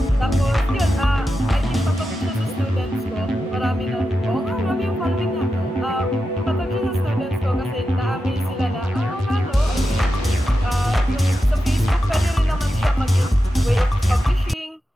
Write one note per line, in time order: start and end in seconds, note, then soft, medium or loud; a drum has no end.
0.00 1.94 E3 medium
0.00 1.94 A3 medium
0.00 1.97 C#4 medium
0.00 1.98 E5 medium
0.09 0.16 B2 medium
0.09 kick loud
0.22 0.25 F#2 medium
0.22 mid tom medium
0.32 0.50 F#1 loud
0.32 0.43 F#2 loud
0.32 mid tom medium
0.32 open hi-hat loud
0.32 high conga medium
0.45 0.58 A2 loud
0.56 0.63 F#3 medium
0.56 kick loud
0.56 clap loud
0.69 0.75 G2 loud
0.69 high conga medium
0.69 high woodblock medium
0.80 0.97 C#2 medium
0.80 0.94 F#2 loud
0.80 open hi-hat loud
0.93 0.96 G2 medium
1.03 1.18 F#2 loud
1.03 kick loud
1.03 high conga medium
1.03 high woodblock medium
1.16 1.22 F#3 loud
1.16 clap soft
1.27 1.44 F#1 medium
1.27 1.38 E3 loud
1.27 kick medium
1.27 open hi-hat loud
1.40 1.49 A2 loud
1.40 high conga medium
1.50 1.61 F#2 loud
1.50 kick loud
1.50 snare medium
1.50 clap loud
1.50 open hi-hat medium
1.63 1.76 B2 loud
1.63 snare medium
1.74 1.92 F#2 medium
1.74 1.81 A2 loud
1.74 snare medium
1.74 open hi-hat loud
1.74 high conga medium
1.87 1.93 F#2 medium
1.87 mid tom medium
1.98 2.05 F#2 medium
1.98 9.50 A3 medium
1.98 9.50 F#4 medium
1.98 9.54 F#4 medium
1.98 9.50 E5 medium
1.98 crash medium
2.11 2.14 F#3 medium
2.21 2.29 F#2 loud
2.21 6.17 E5 medium
2.21 high conga medium
2.34 2.47 A2 loud
2.34 9.54 B4 medium
2.45 2.52 F#3 medium
2.53 9.54 A5 medium
2.58 2.64 G2 loud
2.58 high conga soft
2.69 2.83 F#2 loud
2.81 2.87 F#1 medium
2.92 2.99 A2 medium
2.92 high conga medium
3.05 3.09 F#2 medium
3.16 3.26 F#2 medium
3.29 3.41 A2 loud
3.29 high conga medium
3.39 3.47 F#3 medium
3.52 3.58 G2 medium
3.63 3.77 F#2 medium
3.63 high conga medium
3.76 3.82 F#1 medium
3.87 3.94 B2 medium
3.99 4.03 F#2 medium
3.99 high conga medium
4.10 4.21 F#2 loud
4.23 4.35 A2 loud
4.34 4.41 F#3 medium
4.34 high conga medium
4.47 4.53 G2 loud
4.58 4.72 F#2 loud
4.70 4.74 G2 medium
4.70 high conga medium
4.81 4.95 F#2 loud
4.94 5.00 F#3 medium
5.05 5.15 F#2 medium
5.05 high conga medium
5.18 5.30 A2 loud
5.28 5.36 F#3 medium
5.41 5.47 G2 loud
5.41 high conga medium
5.52 5.66 F#2 loud
5.65 5.71 F#3 loud
5.76 5.83 F#2 medium
5.76 high conga medium
5.89 5.92 F#3 medium
5.99 6.06 F#2 loud
5.99 9.54 F#5 medium
6.12 6.25 A2 loud
6.12 high conga medium
6.23 6.30 F#3 medium
6.36 6.42 G2 loud
6.47 6.61 F#2 loud
6.47 high conga medium
6.59 6.65 F#1 medium
6.70 6.77 A2 medium
6.83 6.87 F#2 medium
6.83 high conga medium
6.94 7.04 F#2 medium
7.07 7.19 A2 loud
7.17 7.25 F#3 medium
7.17 high conga medium
7.30 7.36 G2 loud
7.41 7.55 F#2 loud
7.54 7.60 F#1 medium
7.54 high conga medium
7.65 7.72 B2 medium
7.78 7.81 F#2 medium
7.88 7.99 F#2 medium
7.88 high conga medium
8.01 8.13 A2 loud
8.12 8.19 F#3 medium
8.25 8.31 G2 loud
8.25 high conga medium
8.36 8.50 F#2 loud
8.48 8.52 G2 medium
8.59 8.73 F#2 medium
8.59 high conga medium
8.72 8.78 F#3 medium
8.83 8.93 F#2 medium
8.96 9.08 A2 medium
8.96 high conga medium
9.06 9.13 F#3 medium
9.19 9.25 G2 loud
9.30 9.44 F#2 loud
9.30 high conga medium
9.43 9.49 F#3 loud
9.54 9.61 F#2 medium
9.54 kick loud
9.54 mid tom medium
9.54 crash loud
9.54 downlifter medium
9.54 shaker soft
9.66 9.70 F#3 medium
9.66 shaker soft
9.77 9.95 F#1 loud
9.77 9.84 F#2 loud
9.77 open hi-hat loud
9.77 high conga medium
9.77 shaker medium
9.90 10.02 A2 loud
9.90 mid tom medium
9.90 shaker soft
10.01 10.08 F#3 medium
10.01 kick loud
10.01 clap loud
10.01 shaker soft
10.14 10.20 G2 loud
10.14 high woodblock medium
10.14 shaker soft
10.24 10.42 C#2 medium
10.24 10.39 F#2 loud
10.24 open hi-hat loud
10.24 shaker medium
10.37 10.43 F#1 medium
10.37 shaker soft
10.48 10.55 A2 medium
10.48 kick loud
10.48 clap medium
10.48 high conga soft
10.48 high woodblock medium
10.48 shaker soft
10.61 10.65 F#2 medium
10.72 10.89 F#1 medium
10.72 10.82 F#2 loud
10.72 kick medium
10.72 open hi-hat loud
10.72 shaker medium
10.85 10.97 A2 loud
10.85 shaker soft
10.95 11.02 F#3 medium
10.95 kick loud
10.95 clap loud
10.95 shaker soft
11.08 11.14 G2 loud
11.08 high conga medium
11.19 11.33 F#2 loud
11.19 11.37 F#2 loud
11.19 open hi-hat loud
11.19 shaker medium
11.32 11.38 F#1 medium
11.32 shaker soft
11.42 11.50 B2 medium
11.42 kick loud
11.42 mid tom medium
11.42 shaker soft
11.55 11.59 F#2 medium
11.55 shaker soft
11.66 11.84 F#1 loud
11.66 11.77 F#2 loud
11.66 open hi-hat loud
11.66 high conga medium
11.66 shaker medium
11.79 11.91 A2 loud
11.79 mid tom loud
11.79 shaker soft
11.90 11.97 F#3 medium
11.90 kick loud
11.90 clap loud
11.90 shaker soft
12.03 12.09 G2 loud
12.03 high woodblock medium
12.03 shaker soft
12.14 12.31 C#2 medium
12.14 12.28 F#2 loud
12.14 clap medium
12.14 open hi-hat loud
12.14 shaker medium
12.26 12.30 G2 medium
12.26 shaker soft
12.37 12.51 F#2 loud
12.37 kick loud
12.37 high conga soft
12.37 high woodblock medium
12.37 shaker soft
12.50 12.56 F#3 loud
12.50 shaker soft
12.61 12.78 F#1 medium
12.61 12.71 F#2 loud
12.61 kick medium
12.61 mid tom medium
12.61 open hi-hat loud
12.61 shaker medium
12.74 12.86 A2 loud
12.74 shaker soft
12.84 12.91 F#3 medium
12.84 kick loud
12.84 clap loud
12.84 shaker soft
12.97 13.03 G2 loud
12.97 high conga medium
13.08 13.22 F#2 loud
13.08 13.26 F#2 loud
13.08 open hi-hat loud
13.08 shaker medium
13.21 13.27 F#3 loud
13.21 shaker soft
13.32 13.39 F#2 medium
13.32 kick loud
13.32 mid tom medium
13.32 shaker soft
13.44 13.48 F#3 medium
13.44 shaker soft
13.55 13.73 F#1 loud
13.55 13.62 F#2 loud
13.55 open hi-hat loud
13.55 high conga medium
13.55 shaker medium
13.68 13.80 A2 loud
13.68 mid tom medium
13.68 shaker soft
13.79 13.86 F#3 medium
13.79 kick loud
13.79 clap loud
13.79 shaker soft
13.92 13.98 G2 loud
13.92 high woodblock medium
13.92 shaker soft
14.03 14.20 C#2 medium
14.03 14.17 F#2 loud
14.03 open hi-hat loud
14.03 shaker medium
14.15 14.21 F#1 medium
14.15 shaker soft
14.26 14.33 A2 medium
14.26 kick loud
14.26 clap medium
14.26 high conga soft
14.26 high woodblock medium
14.26 shaker soft
14.39 14.42 F#2 medium
14.50 14.53 F#1 medium
14.50 14.53 F#2 loud
14.50 kick medium
14.50 open hi-hat loud
14.50 shaker medium